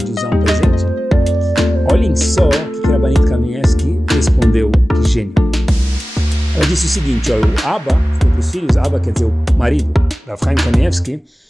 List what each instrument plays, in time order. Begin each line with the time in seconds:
0.00 closed hi-hat
0.17 synth pluck D#5
0.32 808-style bass D#2, marimba G3 A#3 D#4 G4
0.47 synth pluck D#5, snare, clap
0.63 808-style bass F2, marimba A3 C4 F4 A4, soft synth lead C5, kick, closed hi-hat
1.11 808-style bass F2, marimba A3 C4 F4 A4, soft synth lead D5, kick
1.26 closed hi-hat
1.57 808-style bass D#2, marimba A3 C4 F4 A4, snare, clap
1.75 soft synth lead C5
1.89 808-style bass D2, marimba A3 C4 F4 A4, kick, closed hi-hat
2.21 soft synth lead A4, snare
2.37 808-style bass D#2, marimba A3 C4 F4 A4, kick, cross-stick
2.52 soft synth lead A4, snare, clap, closed hi-hat
2.84 808-style bass C2, marimba A3 C4 F4 A4
3.15 808-style bass D2, marimba A3 D4 F4 A4, kick, closed hi-hat
3.64 808-style bass D#2, marimba A3 D4 F4 A4, kick
3.79 closed hi-hat
4.09 808-style bass D2, marimba A3 D4 F4 A4, snare, clap
4.27 kick
4.42 808-style bass C2, marimba A3 D4 F4 A4, kick, closed hi-hat
4.74 kick
4.90 808-style bass D2, marimba A3 D4 F4 A4, cross-stick
5.05 kick, closed hi-hat
5.37 808-style bass A#1, marimba A3 D4 F4 A4, kick
5.54 snare
5.68 808-style bass C2, kick, closed hi-hat, downlifter
6.00 closed hi-hat
6.17 808-style bass D2
6.32 closed hi-hat
6.62 808-style bass C2, snare, clap, closed hi-hat
6.95 808-style bass A#1, closed hi-hat
7.26 snare, closed hi-hat
7.43 808-style bass C2, kick, cross-stick
7.57 snare, clap, closed hi-hat
7.90 808-style bass D2, kick, closed hi-hat
8.21 808-style bass D#2, kick, closed hi-hat
8.53 closed hi-hat
8.69 808-style bass F2, kick
8.85 closed hi-hat
9.16 808-style bass D#2, closed hi-hat
9.47 808-style bass D2, kick, closed hi-hat
9.79 closed hi-hat
9.96 808-style bass D#2, kick, cross-stick
10.11 snare, closed hi-hat
10.42 808-style bass D#2, closed hi-hat
10.58 snare, clap
10.74 808-style bass F2, kick, closed hi-hat
11.05 closed hi-hat